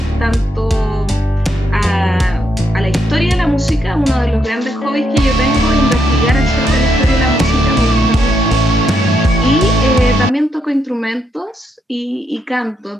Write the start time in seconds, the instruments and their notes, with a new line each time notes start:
Already playing: picked electric bass D1, clean electric guitar D2 A2
0.33 picked electric bass G1, clean electric guitar G2, kick, closed hi-hat
0.71 picked electric bass G1, clean electric guitar G4, kick, closed hi-hat
1.09 picked electric bass G1, clean electric guitar D4, closed hi-hat
1.46 picked electric bass G1, clean electric guitar G3, snare, closed hi-hat
1.83 picked electric bass F2, clean electric guitar B3, closed hi-hat
2.20 picked electric bass A1, clean electric guitar A2, kick, closed hi-hat
2.57 picked electric bass A1, clean electric guitar E3, closed hi-hat
2.94 picked electric bass A1, clean electric guitar A3, snare, closed hi-hat
3.31 clean electric guitar C#4, kick, closed hi-hat
3.68 picked electric bass A1, clean electric guitar A2, kick, closed hi-hat
4.06 picked electric bass C#2, clean electric guitar E4, closed hi-hat
4.44 clean electric guitar A3
4.81 clean electric guitar C#4
5.17 picked electric bass D1, distorted electric guitar D2 A2 D3 A3, lead electric guitar C#5, kick, crash
5.22 distorted electric guitar E4
5.54 picked electric bass D1, distorted electric guitar A2 D3 A3 E4, lead electric guitar D5, crash
5.91 picked electric bass C#2, distorted electric guitar D2 A2 D3 A3 E4, snare, crash
6.10 distorted electric guitar D3 A3 E4
6.28 picked electric bass D1, lead electric guitar F5, muted overdriven electric guitar stroke, muted distorted electric guitar stroke, kick, crash
6.46 distorted electric guitar D3 A3 E4
6.66 picked electric bass D1, lead electric guitar E5, crash
6.85 distorted electric guitar D3 A3 E4
7.03 picked electric bass C#2, distorted electric guitar A2 D3 A3 E4, kick, crash
7.21 distorted electric guitar D3 A3 E4
7.39 picked electric bass D1, distorted electric guitar D2 A2 D3 A3, lead electric guitar D5, snare, crash
7.44 distorted electric guitar E4
7.59 distorted electric guitar D3 A3 E4
7.77 picked electric bass A#1, distorted electric guitar A2 D3 A3 E4, crash
7.93 overdriven electric guitar E4, lead electric guitar C#5
7.98 overdriven electric guitar D3 A3
8.14 picked electric bass A1, distorted electric guitar A2 E3 A3 C#4 E4, lead electric guitar C#5, kick, crash
8.18 distorted electric guitar A4
8.51 picked electric bass A1, distorted electric guitar A3 C#4 E4 A4, crash
8.87 picked electric bass G2, distorted electric guitar A2 E3 A3 C#4 E4 A4, snare, crash
9.05 distorted electric guitar A3 C#4 E4 A4
9.24 picked electric bass A1, muted distorted electric guitar stroke, muted overdriven electric guitar stroke, kick, crash
9.42 distorted electric guitar A3 C#4 E4 A4
9.61 picked electric bass A1, crash
9.79 distorted electric guitar A3 C#4 E4 A4
9.96 picked electric bass G2, distorted electric guitar A3 C#4 E4 A4, kick, crash
10.16 distorted electric guitar A3 C#4 E4 A4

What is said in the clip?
tanto a, la historia de la música, uno de los grandes hobbies que yo tengo, investigar acerca de la historia de la música, me gusta mucho. Y eh, también toco instrumentos y, canto.